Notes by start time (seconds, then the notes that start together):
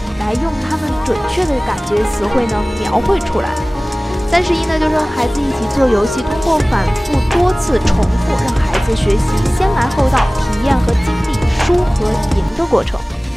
Already playing: D#3 G#3 D#4
0.35 closed hi-hat
0.71 closed hi-hat
0.88 D#4 A#4
1.06 closed hi-hat
1.15 G#4
1.24 G#4 A#4
1.33 closed hi-hat
1.36 closed hi-hat
1.38 closed hi-hat
1.40 closed hi-hat
1.42 closed hi-hat
1.45 closed hi-hat
1.47 closed hi-hat
1.49 closed hi-hat
1.60 D#4
1.78 closed hi-hat
1.95 C#4
2.05 G#4
2.13 G#4, closed hi-hat
2.31 F#4 A#4
2.49 closed hi-hat
2.67 D#4
2.77 closed hi-hat
2.85 closed hi-hat
3.03 A#4
3.21 closed hi-hat
3.39 D#4
3.56 closed hi-hat
3.74 C#4 G#4
3.92 closed hi-hat
4.10 F#4
4.19 closed hi-hat
4.28 closed hi-hat
4.30 closed hi-hat
4.33 closed hi-hat
4.35 closed hi-hat
4.46 D#4
4.63 closed hi-hat
4.81 A#4
4.99 closed hi-hat
5.17 D#4
5.35 closed hi-hat
5.53 C#4
5.62 closed hi-hat
5.71 closed hi-hat
5.88 F#4, swell
6.06 closed hi-hat
6.12 closed hi-hat
6.18 closed hi-hat
6.24 D#4
6.42 closed hi-hat
6.60 D#1 D#3 A#3 D#4, kick, closed hi-hat
6.78 D#4
6.87 G#4, mid tom
6.96 G#4, closed hi-hat
7.05 shaker
7.13 D#1 D#4, kick, closed hi-hat
7.31 G#4, clap, closed hi-hat
7.41 mid tom
7.49 G#4, closed hi-hat, shaker
7.67 closed hi-hat
7.85 A#1 A#3, closed hi-hat, mid tom
8.03 kick, closed hi-hat
8.20 D#4
8.30 G#4
8.39 closed hi-hat, mid tom
8.48 shaker
8.56 D#1 D#4, kick, closed hi-hat
8.74 clap, closed hi-hat
8.84 mid tom
8.92 D#4, closed hi-hat
9.01 D#1
9.10 closed hi-hat
9.19 D#1, shaker
9.28 G#4, closed hi-hat
9.37 mid tom, shaker
9.45 D#1 G#3, kick, closed hi-hat
9.63 A#3
9.82 closed hi-hat, mid tom
9.91 shaker
9.99 D#1 D#4, kick, closed hi-hat
10.17 clap, closed hi-hat
10.35 D#4, closed hi-hat, shaker
10.53 closed hi-hat
10.71 A#1 D#4, closed hi-hat
10.80 mid tom
10.89 kick, closed hi-hat
11.06 G#4
11.24 closed hi-hat
11.34 mid tom, shaker
11.42 D#1 A#3, kick, closed hi-hat
11.60 clap, closed hi-hat
11.78 D#4, closed hi-hat, mid tom
11.87 D#1, kick
11.96 F#1, closed hi-hat
12.05 shaker
12.08 shaker
12.11 D#4, closed hi-hat, shaker
12.14 shaker
12.17 shaker
12.20 shaker
12.23 shaker
12.31 G#1 D#4 A#4, kick, closed hi-hat